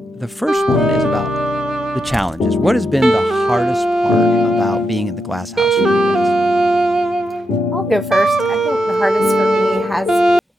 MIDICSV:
0, 0, Header, 1, 3, 480
1, 0, Start_track
1, 0, Key_signature, -2, "major"
1, 0, Tempo, 851064
1, 397, Time_signature, 4, 2, 24, 8
1, 5860, End_track
2, 0, Start_track
2, 0, Title_t, "Tenor saxophone"
2, 0, Program_c, 0, 66
2, 266, Note_on_c, 0, 67, 73
2, 429, Note_on_c, 0, 63, 69
2, 438, Note_off_c, 0, 67, 0
2, 587, Note_on_c, 0, 62, 71
2, 596, Note_off_c, 0, 63, 0
2, 1314, Note_off_c, 0, 62, 0
2, 1702, Note_on_c, 0, 69, 89
2, 1864, Note_on_c, 0, 67, 78
2, 1872, Note_off_c, 0, 69, 0
2, 2020, Note_on_c, 0, 65, 78
2, 2028, Note_off_c, 0, 67, 0
2, 2748, Note_off_c, 0, 65, 0
2, 3141, Note_on_c, 0, 70, 95
2, 3299, Note_on_c, 0, 67, 85
2, 3307, Note_off_c, 0, 70, 0
2, 3467, Note_on_c, 0, 65, 82
2, 3476, Note_off_c, 0, 67, 0
2, 4193, Note_off_c, 0, 65, 0
2, 4578, Note_on_c, 0, 74, 90
2, 4734, Note_on_c, 0, 70, 81
2, 4742, Note_off_c, 0, 74, 0
2, 4899, Note_on_c, 0, 69, 95
2, 4907, Note_off_c, 0, 70, 0
2, 5634, Note_off_c, 0, 69, 0
2, 5689, Note_on_c, 0, 65, 103
2, 5860, Note_off_c, 0, 65, 0
2, 5860, End_track
3, 0, Start_track
3, 0, Title_t, "Grand piano"
3, 0, Program_c, 1, 0
3, 0, Control_c, 1, 64, 127
3, 0, Note_on_c, 1, 43, 53
3, 0, Note_on_c, 1, 50, 39
3, 0, Note_on_c, 1, 55, 39
3, 0, Note_on_c, 1, 57, 38
3, 0, Note_on_c, 1, 58, 48
3, 0, Note_on_c, 1, 62, 46
3, 0, Note_on_c, 1, 65, 58
3, 383, Note_on_c, 1, 36, 55
3, 393, Note_off_c, 1, 43, 0
3, 393, Note_on_c, 1, 48, 47
3, 394, Note_off_c, 1, 50, 0
3, 396, Note_off_c, 1, 55, 0
3, 396, Note_off_c, 1, 58, 0
3, 397, Note_off_c, 1, 65, 0
3, 398, Note_off_c, 1, 57, 0
3, 398, Note_on_c, 1, 51, 49
3, 403, Control_c, 1, 64, 0
3, 404, Note_off_c, 1, 62, 0
3, 409, Note_on_c, 1, 58, 48
3, 414, Note_on_c, 1, 62, 61
3, 493, Control_c, 1, 64, 127
3, 1345, Note_off_c, 1, 36, 0
3, 1350, Note_off_c, 1, 48, 0
3, 1353, Note_off_c, 1, 51, 0
3, 1354, Note_on_c, 1, 41, 48
3, 1354, Note_on_c, 1, 53, 42
3, 1354, Note_on_c, 1, 55, 44
3, 1356, Note_on_c, 1, 57, 43
3, 1358, Note_off_c, 1, 58, 0
3, 1359, Control_c, 1, 64, 0
3, 1360, Note_on_c, 1, 63, 53
3, 1361, Note_off_c, 1, 62, 0
3, 1474, Control_c, 1, 64, 127
3, 2304, Note_off_c, 1, 53, 0
3, 2307, Note_off_c, 1, 57, 0
3, 2307, Note_on_c, 1, 46, 52
3, 2309, Note_off_c, 1, 41, 0
3, 2309, Note_off_c, 1, 55, 0
3, 2312, Note_off_c, 1, 63, 0
3, 2313, Note_on_c, 1, 53, 50
3, 2315, Note_on_c, 1, 57, 50
3, 2316, Control_c, 1, 64, 0
3, 2317, Note_on_c, 1, 62, 60
3, 2319, Note_on_c, 1, 60, 49
3, 2414, Control_c, 1, 64, 127
3, 3246, Note_off_c, 1, 53, 0
3, 3255, Note_on_c, 1, 53, 43
3, 3260, Note_on_c, 1, 55, 40
3, 3264, Note_off_c, 1, 60, 0
3, 3268, Note_on_c, 1, 58, 41
3, 3273, Note_on_c, 1, 60, 47
3, 4216, Note_off_c, 1, 46, 0
3, 4216, Note_off_c, 1, 53, 0
3, 4223, Note_off_c, 1, 55, 0
3, 4223, Note_off_c, 1, 62, 0
3, 4225, Note_off_c, 1, 60, 0
3, 4225, Note_on_c, 1, 46, 47
3, 4225, Note_on_c, 1, 53, 48
3, 4226, Note_off_c, 1, 58, 0
3, 4228, Note_off_c, 1, 57, 0
3, 4232, Note_on_c, 1, 62, 56
3, 4233, Note_on_c, 1, 60, 45
3, 5187, Note_on_c, 1, 55, 45
3, 5193, Note_off_c, 1, 62, 0
3, 5195, Note_on_c, 1, 58, 40
3, 5201, Note_on_c, 1, 62, 48
3, 5502, Note_on_c, 1, 70, 47
3, 5674, Note_on_c, 1, 69, 50
3, 5757, Note_off_c, 1, 70, 0
3, 5839, Note_on_c, 1, 67, 47
3, 5860, Note_off_c, 1, 46, 0
3, 5860, Note_off_c, 1, 53, 0
3, 5860, Note_off_c, 1, 55, 0
3, 5860, Note_off_c, 1, 58, 0
3, 5860, Note_off_c, 1, 60, 0
3, 5860, Note_off_c, 1, 62, 0
3, 5860, Note_off_c, 1, 67, 0
3, 5860, Note_off_c, 1, 69, 0
3, 5860, End_track
0, 0, End_of_file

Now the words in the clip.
The first one is about the challenges. What has been the hardest part about being in the glass house for you guys? I'll go first. I think the hardest for me has